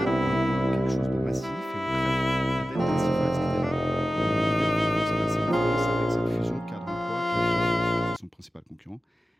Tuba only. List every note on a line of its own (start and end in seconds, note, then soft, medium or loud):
0.05 1.37 C2 medium
1.42 1.50 C2 soft
1.88 2.74 C2 medium
2.79 4.10 F1 medium
4.16 5.01 A1 medium
5.06 5.46 A1 medium
5.51 6.56 A#1 medium
6.88 6.97 A#1 soft
7.33 8.16 A#1 medium